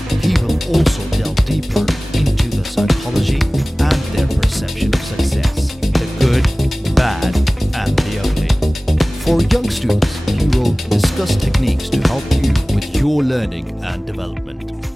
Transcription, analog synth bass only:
0.10 G#1
0.23 G#1
0.49 D#2
0.74 D#2
1.12 G#1
1.25 G#1
1.50 G#1
1.76 G#2
2.14 G#1
2.27 G#1
2.52 G#1
2.77 G#2
3.16 G#1
3.28 G#1
3.54 C#2
3.79 C#2
4.17 C#2
4.30 C#2
4.55 G#1
4.81 G#1
5.19 C#2
5.32 C#2
5.57 C#2
5.82 G#1
6.21 C#2
6.33 C#2
6.59 C#2
6.84 G#1
7.22 B1
7.35 C#2
7.60 G#1
7.86 G#1
8.24 G#1
8.37 G#1
8.62 D#2
8.88 D#2
9.26 G#1
9.38 G#1
9.64 G#1
9.89 G#2
10.27 G#1
10.40 G#1
10.66 G#1
10.91 G#2
11.29 G#1
11.42 G#1
11.67 C#2
11.93 C#2
12.31 C#2
12.44 C#2
12.69 G#1
12.94 G#1

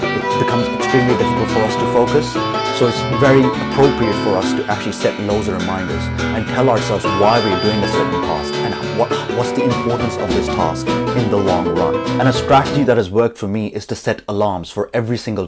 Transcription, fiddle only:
0.03 G4
0.21 B4
0.50 B4
0.80 G4
1.10 E4
1.20 E4
1.38 F#4
1.51 G4
1.69 E4
2.38 A4
2.54 A4
2.85 A4
3.12 A4
3.42 E4
3.53 F#4
3.69 A4
3.82 A4
4.00 A4
7.05 A4
7.24 A4
7.54 A4
7.82 A4
7.92 E4
8.11 E4
8.22 A4

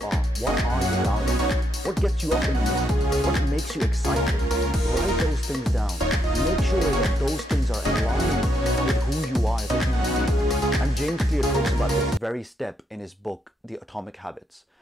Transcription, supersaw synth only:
0.47 A#3 C#4 F#4 G#4 D#5
0.70 A#3 C#4 F#4 G#4 F#5
1.04 B3 C#4 D#4 F#4 C#5
1.39 B3 C#4 D#4 F#4 C#5
2.31 B3 C#4 D#4 F#4 D#5
2.55 B3 C#4 D#4 F#4 F#5
2.89 C#4 F4 G#4
3.24 C#4 F4 G#4
4.04 C#4 F4 G#4
4.16 C#4 F4 A#4
4.51 C#4 F4 A#4
4.74 D#4 F4 A#4
5.08 D#4 F4 A#4
6.00 D#4 F4 C#5
6.24 D#4 F4 D#5
6.58 A#3 C#4 F#4 G#4 C#5
6.93 A#3 C#4 F#4 G#4 C#5
7.85 A#3 C#4 F#4 G#4 D#5
8.08 A#3 C#4 F#4 G#4 F#5
8.43 B3 C#4 D#4 F#4 C#5
8.78 B3 C#4 D#4 F#4 C#5
9.70 B3 C#4 D#4 F#4 D#5
9.93 B3 C#4 D#4 F#4 F#5
10.28 G#4
10.62 C#4 F4 G#4
11.43 C#4 F4 G#4
11.55 C#4 F4 A#4
11.89 C#4 F4 A#4
12.12 D#4 F4 A#4

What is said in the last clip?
are. What are your values? What gets you up in the morning? What makes you excited? Write those things down. Make sure that those things are aligned with who you are as a human being. And James Clear talks about this very step in his book, The Atomic Habits,